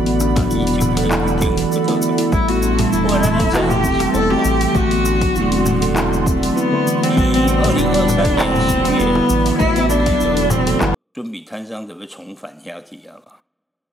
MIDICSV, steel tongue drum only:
0, 0, Header, 1, 2, 480
1, 0, Start_track
1, 0, Tempo, 606061
1, 1841, Time_signature, 4, 2, 24, 8
1, 8668, End_track
2, 0, Start_track
2, 0, Title_t, "Steel tongue drum"
2, 0, Program_c, 0, 114
2, 51, Note_on_c, 0, 59, 101
2, 156, Note_off_c, 0, 59, 0
2, 161, Note_on_c, 0, 62, 77
2, 235, Note_off_c, 0, 62, 0
2, 289, Note_on_c, 0, 54, 81
2, 353, Note_off_c, 0, 54, 0
2, 402, Note_on_c, 0, 64, 86
2, 475, Note_off_c, 0, 64, 0
2, 530, Note_on_c, 0, 59, 74
2, 630, Note_off_c, 0, 59, 0
2, 641, Note_on_c, 0, 52, 73
2, 757, Note_off_c, 0, 52, 0
2, 770, Note_on_c, 0, 69, 74
2, 876, Note_off_c, 0, 69, 0
2, 877, Note_on_c, 0, 64, 101
2, 1001, Note_off_c, 0, 64, 0
2, 1010, Note_on_c, 0, 57, 74
2, 1074, Note_off_c, 0, 57, 0
2, 1117, Note_on_c, 0, 69, 98
2, 1241, Note_off_c, 0, 69, 0
2, 1245, Note_on_c, 0, 52, 98
2, 1348, Note_off_c, 0, 52, 0
2, 1356, Note_on_c, 0, 69, 76
2, 1474, Note_off_c, 0, 69, 0
2, 1487, Note_on_c, 0, 64, 98
2, 1594, Note_off_c, 0, 64, 0
2, 1598, Note_on_c, 0, 57, 76
2, 1715, Note_off_c, 0, 57, 0
2, 1727, Note_on_c, 0, 64, 98
2, 1834, Note_off_c, 0, 64, 0
2, 1840, Note_on_c, 0, 57, 92
2, 1963, Note_off_c, 0, 57, 0
2, 1970, Note_on_c, 0, 59, 100
2, 2076, Note_off_c, 0, 59, 0
2, 2081, Note_on_c, 0, 62, 72
2, 2154, Note_off_c, 0, 62, 0
2, 2211, Note_on_c, 0, 55, 84
2, 2274, Note_off_c, 0, 55, 0
2, 2317, Note_on_c, 0, 64, 80
2, 2392, Note_off_c, 0, 64, 0
2, 2446, Note_on_c, 0, 60, 70
2, 2548, Note_off_c, 0, 60, 0
2, 2558, Note_on_c, 0, 52, 76
2, 2675, Note_off_c, 0, 52, 0
2, 2688, Note_on_c, 0, 69, 76
2, 2794, Note_off_c, 0, 69, 0
2, 2798, Note_on_c, 0, 64, 102
2, 2922, Note_off_c, 0, 64, 0
2, 2926, Note_on_c, 0, 57, 70
2, 2991, Note_off_c, 0, 57, 0
2, 3037, Note_on_c, 0, 60, 99
2, 3155, Note_off_c, 0, 60, 0
2, 3168, Note_on_c, 0, 55, 70
2, 3233, Note_off_c, 0, 55, 0
2, 3281, Note_on_c, 0, 64, 75
2, 3354, Note_off_c, 0, 64, 0
2, 3406, Note_on_c, 0, 60, 77
2, 3513, Note_off_c, 0, 60, 0
2, 3516, Note_on_c, 0, 52, 76
2, 3634, Note_off_c, 0, 52, 0
2, 3650, Note_on_c, 0, 52, 74
2, 3756, Note_off_c, 0, 52, 0
2, 3759, Note_on_c, 0, 57, 98
2, 3883, Note_off_c, 0, 57, 0
2, 3886, Note_on_c, 0, 59, 105
2, 3994, Note_off_c, 0, 59, 0
2, 3999, Note_on_c, 0, 62, 76
2, 4073, Note_off_c, 0, 62, 0
2, 4128, Note_on_c, 0, 54, 81
2, 4193, Note_off_c, 0, 54, 0
2, 4241, Note_on_c, 0, 64, 81
2, 4315, Note_off_c, 0, 64, 0
2, 4367, Note_on_c, 0, 60, 79
2, 4468, Note_off_c, 0, 60, 0
2, 4477, Note_on_c, 0, 52, 71
2, 4595, Note_off_c, 0, 52, 0
2, 4605, Note_on_c, 0, 69, 77
2, 4713, Note_off_c, 0, 69, 0
2, 4717, Note_on_c, 0, 64, 104
2, 4841, Note_off_c, 0, 64, 0
2, 4849, Note_on_c, 0, 57, 73
2, 4913, Note_off_c, 0, 57, 0
2, 4960, Note_on_c, 0, 60, 100
2, 5076, Note_off_c, 0, 60, 0
2, 5088, Note_on_c, 0, 54, 75
2, 5152, Note_off_c, 0, 54, 0
2, 5198, Note_on_c, 0, 64, 80
2, 5273, Note_off_c, 0, 64, 0
2, 5328, Note_on_c, 0, 60, 80
2, 5435, Note_off_c, 0, 60, 0
2, 5436, Note_on_c, 0, 52, 78
2, 5554, Note_off_c, 0, 52, 0
2, 5570, Note_on_c, 0, 52, 78
2, 5676, Note_off_c, 0, 52, 0
2, 5678, Note_on_c, 0, 57, 100
2, 5802, Note_off_c, 0, 57, 0
2, 5808, Note_on_c, 0, 59, 101
2, 5915, Note_off_c, 0, 59, 0
2, 5918, Note_on_c, 0, 62, 76
2, 5993, Note_off_c, 0, 62, 0
2, 6048, Note_on_c, 0, 55, 81
2, 6112, Note_off_c, 0, 55, 0
2, 6158, Note_on_c, 0, 64, 84
2, 6233, Note_off_c, 0, 64, 0
2, 6286, Note_on_c, 0, 59, 76
2, 6388, Note_off_c, 0, 59, 0
2, 6398, Note_on_c, 0, 52, 78
2, 6515, Note_off_c, 0, 52, 0
2, 6523, Note_on_c, 0, 69, 70
2, 6632, Note_off_c, 0, 69, 0
2, 6635, Note_on_c, 0, 64, 104
2, 6761, Note_off_c, 0, 64, 0
2, 6767, Note_on_c, 0, 57, 74
2, 6832, Note_off_c, 0, 57, 0
2, 6877, Note_on_c, 0, 59, 103
2, 6995, Note_off_c, 0, 59, 0
2, 7007, Note_on_c, 0, 55, 75
2, 7072, Note_off_c, 0, 55, 0
2, 7121, Note_on_c, 0, 64, 79
2, 7194, Note_off_c, 0, 64, 0
2, 7248, Note_on_c, 0, 59, 84
2, 7355, Note_off_c, 0, 59, 0
2, 7359, Note_on_c, 0, 52, 79
2, 7476, Note_off_c, 0, 52, 0
2, 7488, Note_on_c, 0, 52, 74
2, 7595, Note_off_c, 0, 52, 0
2, 7602, Note_on_c, 0, 57, 93
2, 7724, Note_off_c, 0, 57, 0
2, 7729, Note_on_c, 0, 59, 102
2, 7835, Note_off_c, 0, 59, 0
2, 7840, Note_on_c, 0, 62, 74
2, 7914, Note_off_c, 0, 62, 0
2, 7970, Note_on_c, 0, 54, 85
2, 8033, Note_off_c, 0, 54, 0
2, 8080, Note_on_c, 0, 64, 80
2, 8154, Note_off_c, 0, 64, 0
2, 8211, Note_on_c, 0, 59, 72
2, 8311, Note_off_c, 0, 59, 0
2, 8321, Note_on_c, 0, 52, 80
2, 8437, Note_off_c, 0, 52, 0
2, 8449, Note_on_c, 0, 69, 79
2, 8555, Note_off_c, 0, 69, 0
2, 8560, Note_on_c, 0, 64, 104
2, 8668, Note_off_c, 0, 64, 0
2, 8668, End_track
0, 0, End_of_file